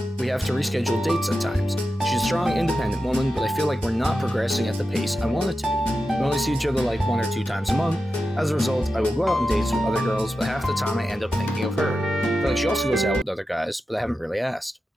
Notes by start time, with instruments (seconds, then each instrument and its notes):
Already playing: upright bass G2
0.18 steel-string acoustic guitar A#3 C4 G4, cowbell, high conga, maracas
0.41 upright bass G2, steel-string acoustic guitar C3 D#3 A#3 C4 G4, cowbell, high conga, maracas
0.64 steel-string acoustic guitar A#3 C4 G4, cowbell, high conga, maracas
0.86 steel-string acoustic guitar D3 F3 A#3 D4 G4, grand piano A#5, cowbell, high conga, maracas
1.09 grand piano D6, high conga, maracas
1.31 steel-string acoustic guitar D3 F3 A#3 D4 G4, cowbell, high conga, maracas
1.54 upright bass G2, high conga, maracas
1.77 muted steel-string acoustic guitar stroke, cowbell, high conga, maracas
2.00 steel-string acoustic guitar A#3 D4 G4, grand piano A5, high conga, maracas
2.22 upright bass C2, steel-string acoustic guitar D3 F3 A#3 D4 G4, cowbell, high conga, maracas
2.45 steel-string acoustic guitar A#3 D4 G4, grand piano G5, high conga, maracas
2.67 steel-string acoustic guitar C3 D#3 A#3 C4 G4, grand piano A#5, cowbell, high conga, maracas
2.91 high conga, maracas
3.13 steel-string acoustic guitar C3 D#3 A#3 C4 G4, cowbell, high conga, maracas
3.36 upright bass G2, grand piano A5, high conga, maracas
3.59 muted steel-string acoustic guitar stroke, cowbell, high conga, maracas
3.82 upright bass F2, steel-string acoustic guitar A#3 C4 G4, cowbell, high conga, maracas
4.04 upright bass G2, steel-string acoustic guitar C3 D#3 A#3 C4 G4, grand piano G5, cowbell, high conga, maracas
4.27 steel-string acoustic guitar A#3 C4 G4, cowbell, high conga, maracas
4.50 steel-string acoustic guitar D3 F3 A#3 D4 G4, cowbell, high conga, maracas
4.73 high conga, maracas
4.95 steel-string acoustic guitar D3 F3 A#3 D4 G4, cowbell, high conga, maracas
5.18 upright bass D2, high conga, maracas
5.41 muted steel-string acoustic guitar stroke, cowbell, high conga, maracas
5.64 steel-string acoustic guitar A#3 D4 G4, grand piano A5, high conga, maracas
5.86 upright bass C2, steel-string acoustic guitar D3 F3 A#3 D4 G4, cowbell, high conga, maracas
6.09 steel-string acoustic guitar A#3 D4 G4, grand piano G5, high conga, maracas
6.32 steel-string acoustic guitar C3 D#3 A#3 C4 G4, grand piano A#5, cowbell, high conga, maracas
6.55 high conga, maracas
6.77 steel-string acoustic guitar C3 D#3 A#3 C4 G4, cowbell, high conga, maracas
6.99 upright bass G2, grand piano A5, high conga, maracas
7.23 muted steel-string acoustic guitar stroke, cowbell, high conga, maracas
7.46 steel-string acoustic guitar A#3 C4 G4, cowbell, high conga
7.68 upright bass G2, steel-string acoustic guitar C3 D#3 A#3 C4 G4, grand piano G5, cowbell, high conga, maracas
7.91 steel-string acoustic guitar A#3 C4 G4, cowbell, high conga, maracas
8.14 steel-string acoustic guitar D3 F3 A#3 D4 G4, cowbell, high conga, maracas
8.36 high conga
8.59 steel-string acoustic guitar D3 F3 A#3 D4 G4, cowbell, high conga, maracas
8.81 upright bass D2, high conga, maracas
9.05 muted steel-string acoustic guitar stroke, cowbell, high conga, maracas
9.27 steel-string acoustic guitar A#3 D4 G4, grand piano C6, high conga
9.50 upright bass C2, steel-string acoustic guitar D3 F3 A#3 D4 G4, cowbell, high conga, maracas
9.73 steel-string acoustic guitar A#3 D4 G4, grand piano A#5, high conga, maracas
9.95 steel-string acoustic guitar C3 D#3 A#3 C4 G4, grand piano D6, cowbell, high conga, maracas
10.19 high conga, maracas
10.41 steel-string acoustic guitar C3 D#3 A#3 C4 G4, cowbell, high conga, maracas
10.63 upright bass G2, grand piano C6, high conga, maracas
10.86 muted steel-string acoustic guitar stroke, cowbell, high conga, maracas
11.09 upright bass F2, steel-string acoustic guitar A#3 C4 G4, cowbell, high conga
11.32 upright bass G2, steel-string acoustic guitar C3 D#3 A#3 C4 G4, grand piano A#5, cowbell, high bongo, high conga, maracas
11.48 low bongo
11.55 steel-string acoustic guitar A#3 C4 G4, cowbell, high conga, maracas
11.62 low bongo
11.78 steel-string acoustic guitar D3 F3 A#3 D4 G4, grand piano D3 D4 D5, clarinet A#4, cowbell, high conga
12.00 nylon-string guitar G4, clarinet A#4, high conga
12.23 steel-string acoustic guitar D3 F3 A#3 D4 G4, grand piano F3 F4 F5, cowbell, high conga
12.45 upright bass D2, nylon-string guitar A#4, clarinet D5, high conga
12.69 grand piano D4 D5 D6, muted steel-string acoustic guitar stroke, cowbell, high conga
12.91 grand piano G3 G4 G5, steel-string acoustic guitar A#3 D4 G4, clarinet C5, high conga
13.15 upright bass C2, steel-string acoustic guitar D3 F3 A#3 D4 G4, cowbell, high conga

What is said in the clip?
We have to reschedule dates at times. She's a strong, independent woman, but I feel like we're not progressing at the pace I want it to be. We only see each other like one or two times a month. As a result, I will go out on dates with other girls, but half the time I end up thinking of her. I feel like she also goes out with other guys, but I haven't really asked.